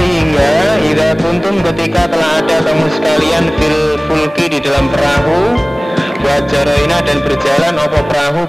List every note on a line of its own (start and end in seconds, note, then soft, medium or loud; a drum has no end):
0.00 0.20 A1 medium
0.00 0.41 G3 medium
0.00 0.40 A#3 soft
0.00 0.38 C#4 medium
0.00 0.40 C#5 medium
0.00 0.40 E5 loud
0.00 0.40 G5 loud
0.19 0.34 A#1 medium
0.19 0.31 G3 medium
0.19 0.30 C#4 soft
0.19 0.30 E4 soft
0.19 0.30 A#4 medium
0.19 floor tom medium
0.37 1.36 A1 loud
0.37 0.75 G3 medium
0.37 1.35 A3 medium
0.37 1.35 C#4 medium
0.37 0.75 C#4 medium
0.37 1.36 E4 medium
0.37 0.76 E4 medium
0.37 1.36 G4 medium
0.37 0.76 A#4 medium
0.37 1.37 A#4 medium
0.37 kick loud
0.37 crash medium
0.78 2.74 C#5 medium
0.78 closed hi-hat medium
0.99 muted clean electric guitar stroke soft
1.18 muted clean electric guitar stroke soft
1.18 snare loud
1.18 closed hi-hat medium
1.39 muted clean electric guitar stroke soft
1.57 1.75 A1 medium
1.57 1.72 G3 medium
1.57 1.73 C#4 medium
1.57 1.73 E4 medium
1.57 1.73 A#4 medium
1.57 closed hi-hat medium
1.79 1.94 A2 medium
1.79 muted clean electric guitar stroke soft
1.97 muted clean electric guitar stroke soft
1.97 kick loud
1.97 snare medium
2.18 2.32 G3 medium
2.18 2.32 C#4 medium
2.18 2.32 E4 medium
2.18 2.31 A#4 medium
2.18 snare soft
2.35 3.09 A3 medium
2.35 3.10 C#4 medium
2.35 3.11 E4 medium
2.35 3.11 G4 medium
2.35 muted clean electric guitar stroke soft
2.40 2.46 A4 medium
2.46 3.15 A#4 medium
2.58 muted clean electric guitar stroke soft
2.58 snare medium
2.76 2.92 G3 medium
2.76 2.92 C#4 medium
2.76 2.92 E4 medium
2.76 3.15 A4 medium
2.76 2.93 A#4 medium
2.76 3.18 A5 medium
2.76 snare medium
3.16 3.49 D#2 medium
3.16 3.36 C#5 medium
3.16 3.35 C#6 medium
3.16 muted clean electric guitar stroke soft
3.16 snare medium
3.38 3.50 G3 soft
3.38 3.49 C#4 soft
3.38 3.49 E4 soft
3.38 3.49 A#4 soft
3.38 snare medium
3.55 4.19 D2 loud
3.55 3.72 F3 medium
3.55 3.72 C4 medium
3.55 3.72 D4 medium
3.55 3.73 A4 medium
3.55 5.53 D5 medium
3.55 3.95 D5 medium
3.55 3.94 D6 medium
3.55 kick medium
3.55 crash medium
3.96 4.74 D5 medium
3.96 4.79 D6 medium
3.96 muted clean electric guitar stroke soft
3.96 closed hi-hat medium
4.18 4.29 F3 soft
4.18 4.29 C4 medium
4.18 4.29 D4 medium
4.18 4.28 C5 medium
4.38 snare loud
4.38 closed hi-hat medium
4.58 muted clean electric guitar stroke soft
4.58 muted fingered electric bass stroke soft
4.75 5.08 C2 medium
4.75 4.91 F3 medium
4.75 5.31 F3 soft
4.75 4.92 C4 medium
4.75 5.31 C4 soft
4.75 4.92 D4 medium
4.75 5.32 E4 medium
4.75 4.92 A4 medium
4.75 5.15 C5 medium
4.75 5.18 C6 medium
4.75 kick medium
4.75 open hi-hat medium
4.98 muted clean electric guitar stroke soft
5.15 5.48 A1 loud
5.15 5.31 F3 medium
5.15 5.32 C4 medium
5.15 5.32 D4 medium
5.15 5.55 A4 medium
5.15 5.32 A4 medium
5.15 6.73 E5 medium
5.15 5.58 A5 medium
5.15 kick medium
5.15 closed hi-hat loud
5.55 5.74 C2 medium
5.55 6.73 C5 medium
5.55 6.80 C6 loud
5.55 muted clean electric guitar stroke soft
5.55 kick medium
5.55 closed hi-hat medium
5.78 5.89 F3 medium
5.78 5.89 C4 medium
5.78 5.88 D4 medium
5.78 5.88 A4 medium
5.97 6.12 F3 medium
5.97 6.12 C4 medium
5.97 6.12 D4 medium
5.97 6.12 C5 medium
5.97 snare loud
5.97 closed hi-hat loud
6.20 6.33 D2 medium
6.36 6.68 C2 loud
6.36 6.91 F3 soft
6.36 6.91 A#3 medium
6.36 6.92 D4 medium
6.36 muted clean electric guitar stroke soft
6.36 closed hi-hat medium
6.58 6.69 G3 soft
6.58 6.69 D4 soft
6.58 6.68 F4 medium
6.58 6.68 A#4 medium
6.76 7.39 C2 loud
6.76 7.14 G3 medium
6.76 7.14 D4 medium
6.76 7.14 F4 medium
6.76 7.15 C5 medium
6.76 7.15 D5 medium
6.76 7.14 D6 loud
6.76 kick medium
6.76 closed hi-hat medium
7.15 7.38 D5 medium
7.15 7.38 D6 medium
7.15 closed hi-hat medium
7.37 7.93 C5 medium
7.37 7.98 C6 medium
7.37 muted clean electric guitar stroke soft
7.57 muted clean electric guitar stroke soft
7.57 snare loud
7.57 closed hi-hat medium
7.79 muted fingered electric bass stroke medium
7.96 8.14 A1 loud
7.96 8.08 G3 medium
7.96 8.08 D4 medium
7.96 8.09 F4 medium
7.96 8.14 A4 medium
7.96 8.09 A#4 medium
7.96 8.14 A5 medium
7.96 kick loud
7.96 closed hi-hat medium